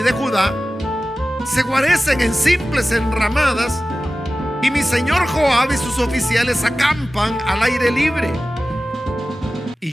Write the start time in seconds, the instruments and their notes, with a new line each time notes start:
0.08 upright bass A2, grand piano A3 C#4 E4 G4 B4, muted trumpet C#5, ride
0.44 upright bass G2, grand piano A3 C#4 E4 G4 B4, ride
0.80 upright bass E2, muted trumpet A4, hi-hat pedal, ride
1.02 muted upright bass stroke, ride
1.16 upright bass D2, muted trumpet C5, ride
1.39 muted trumpet B4, snare, ride
1.52 upright bass A1, hi-hat pedal, ride
1.64 snare
1.75 snare, ride
1.88 upright bass C2, muted trumpet A4, ride
2.11 grand piano D3 G3 C4 F4 A4, muted trumpet F4
2.23 upright bass D2, grand piano D3 G3 C4 F4 A4, snare, ride
2.47 kick, ride
2.59 upright bass B1, grand piano E3 A3 D4 G4 B4, ride
2.96 upright bass C2, muted trumpet A4, hi-hat pedal, ride
3.18 snare, ride
3.31 upright bass D2, muted trumpet C5, ride
3.54 grand piano C3 F3 B3 E4 G4, muted trumpet A4, snare
3.67 upright bass E2, hi-hat pedal, ride
3.90 grand piano D3 G3 C4 F4 C5, ride
4.03 upright bass F2, muted trumpet F4, ride
4.25 muted trumpet A4, kick, ride
4.39 upright bass D2, grand piano D3 G3 C4 F4 A4
4.62 snare
4.75 upright bass F2, grand piano E3 A3 D4 G4 B4, hi-hat pedal, ride
5.11 upright bass E2, muted trumpet A4, snare, ride
5.34 kick
5.46 upright bass D2, muted trumpet C5, ride
5.70 grand piano D3 G3 C4 F4 A4, muted trumpet B4, kick
5.82 upright bass C2, hi-hat pedal, ride
6.05 grand piano C3 F3 B3 E4 G4, ride
6.18 upright bass B1, muted trumpet A4, ride
6.30 upright bass A1, snare
6.42 upright bass F1, muted trumpet F4, snare
6.54 upright bass A1, grand piano C3 F3 B3 E4 G4, ride
6.90 upright bass B1, hi-hat pedal, ride
7.26 upright bass C2, muted trumpet A4, snare, ride
7.49 muted upright bass stroke, kick
7.62 upright bass F2, muted trumpet C5, ride
7.85 grand piano D3 G3 C4 F4 A4, snare
7.98 upright bass E2, muted trumpet E4, hi-hat pedal, ride
8.21 grand piano E3 A3 D4 G4 B4
8.34 upright bass B2, muted trumpet F4, snare, ride
8.56 muted trumpet C5, kick, ride
8.70 upright bass A2
8.93 snare
9.06 upright bass G2, grand piano D3 G3 C4 F4 A4, hi-hat pedal
9.17 snare
9.29 snare
9.41 upright bass A2, grand piano D3 G3 C4 F4 A4, snare
9.54 snare
9.66 snare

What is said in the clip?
de Judá se guarecen en simples enramadas y mi señor Joab y sus oficiales acampan al aire libre. Y